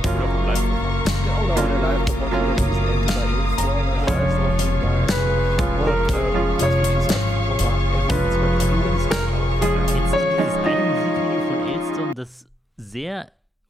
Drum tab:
HH |x-x-x-x-x-x-x-x-|x-x-x-x-x-xxx-x-|x-x-x-xx--------|
SD |----o-------o---|----o-------o---|----o-----------|
BD |o-------o-o-----|o-----o-o-------|o---------------|